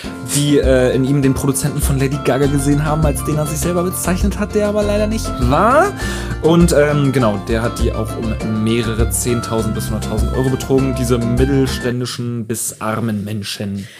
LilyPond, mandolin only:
\new Staff \with { instrumentName = "Mandolin" } { \time 4/4 \key f \major \tempo 4 = 100 r2. f''8 e''8 | g''16 f''8 e''16 c''16 d''16 e''16 c''16 d''4 r4 | c''16 c''8 e''8 e''16 f''16 g''16 a''4 f''8 e''8 | g''16 f''8 e''16 c''16 d''16 e''16 c''16 d''4 f''8 e''8~ |
e''16 g''8 f''16 e''16 a''16 g''16 f''16 e''4 g''8 a''8 | }